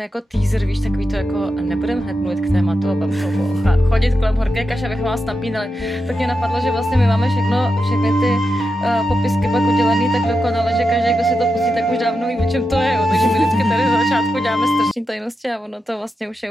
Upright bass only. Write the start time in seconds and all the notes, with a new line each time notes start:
0.34 G1
1.15 D2
1.98 D2
2.49 G2
3.64 F1
4.47 A1
5.29 A1
5.79 F2
6.94 G2
9.09 G2
9.41 G2
10.24 F2
12.39 F2
12.71 F#2
13.54 G2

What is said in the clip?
jako teaser, víš, takový to jako nebudeme hned mluvit k tématu a budeme chodit kolem horké kaše, abych vás napínali, tak mě napadlo, že vlastně my máme všechno, všechny ty uh, popisky pak udělaný tak dokonale, že každý, kdo si to pustí, tak už dávno ví, o čem to je, jo. takže my vždycky tady na začátku děláme strašní tajnosti a ono to vlastně už je